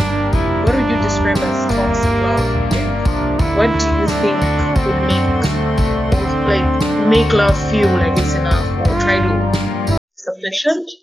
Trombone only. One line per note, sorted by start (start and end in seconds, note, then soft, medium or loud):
0.00 0.36 D4 loud
0.35 0.67 E4 loud
0.67 1.37 D4 loud
1.35 1.71 C4 loud
1.70 2.79 A#3 loud
3.07 3.41 D4 medium
3.39 4.10 E4 loud
4.09 4.78 D4 loud
4.77 5.47 C4 loud
5.45 6.13 A3 medium
6.14 6.82 C4 loud
6.81 7.22 D4 loud
7.50 8.48 C4 medium
8.87 9.51 F4 loud
9.90 9.98 E4 medium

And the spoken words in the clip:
What would you describe as toxic love? And what do you think would make, or like, make love feel like it's enough or try to Sufficient?